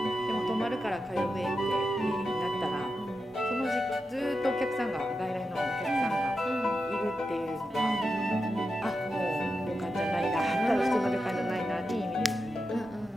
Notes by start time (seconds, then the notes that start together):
Already playing: F#4 B5
0.04 B2 B4 D5 F#5
0.32 F#3 B4 D5 F#5
0.46 D5 F#5
0.60 D4 B4 D5 F#5
0.88 F#3 B4 D5 F#5
1.02 D5 F#5
1.16 G2 D4 G4 B4 D5 G5 B5
1.42 D3 F#4 B4 D5 G5 A5 B5
1.57 G4 B4 D5 B5
1.71 G3 G4 B4 D5 G5 B5
1.97 D3 F#4 B4 D5 G5 A5 A#5 B5
2.11 B4 D5 B5
2.24 B2 F#4 B4 D5 F#5 B5
2.51 F#3 B4 D5 F#5
2.65 D5 F#5
2.79 B3 B4 D5 F#5
3.07 F#3 B4 D5 F#5
3.20 D5 F#5
3.34 A4 D5 E5 F#5
3.61 A4 D5 F#5
3.75 D5 F#5
3.89 A4 D5 F#5
4.17 F#4 A4 B4 D5 F#5
4.30 D5 F#5
4.43 B4 D5 F#5
4.71 B4 D5 F#5
4.85 D5 F#5
4.99 B4 D5 F#5
5.27 B4 D5 F#5
5.40 D5 F#5
5.55 G4 B4 D5 F#5 G5 B5
5.82 B4 D5 E5 G5 A5 B5
5.87 G5
5.95 B4 D5 B5
6.09 G4 B4 D5 G5 B5
6.36 B4 D5 E5 G5 B5
6.50 B4 D5 B5
6.63 E4 B4 E5 G5 B5
6.92 E4 E5 G5 B5
7.05 E4 E5 B5
7.18 E4 B4 E5 G5 B5
7.46 E4 E5 G5 B5
7.60 E4 E5 B5
7.74 D3 A4 D5 F#5 B5
8.01 A3 D4 F#4 A4 D5 E5 F#5 A5
8.15 D5 F#5
8.30 A2 A4 D5 F#5
8.41 E5 A5
8.55 A3 D4 F#4 A4 D5 F#5 B5
8.68 D5 E5 F#5 A5
8.82 B2 B4 D5 F#5
9.09 B3 D4 F#4 B4 D5 F#5 A5
9.25 D5 F#5
9.39 F#2 B4 D5 F#5
9.65 B3 D4 F#4 B4 D5 F#5
9.81 D5 F#5
9.93 G2 G4 B4 D5 G5 B5
10.21 B3 D4 G4 B4 D5 F#5 G5 A5 B5
10.35 B4 D5 E5 G5 B5
10.49 D3 G4 B4 D5 G5 B5
10.77 B3 D4 G4 B4 D5 E5 G5 B5
10.91 B4 D5 F#5 B5
11.05 B2 B4 D5 F#5
11.32 B3 D4 F#4 B4 D5 F#5
11.46 D5 F#5
11.58 F#2 B4 D5 F#5
11.86 B3 D4 F#4 B4 D5 F#5
12.00 D5 F#5
12.14 A2 C#5 F#5
12.56 C#5 E5
12.69 A3 C#4 E4 A4 C#5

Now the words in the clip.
ん。でも泊まるから通えって、うん。えーなったらうそのじずーっとお客さんが外来のお客さんがん。うん。いるっていうのが、うんうんあもう旅館じゃないな。ん。ただ普通の旅館じゃないな。っていう意味でですね、うんうんうん。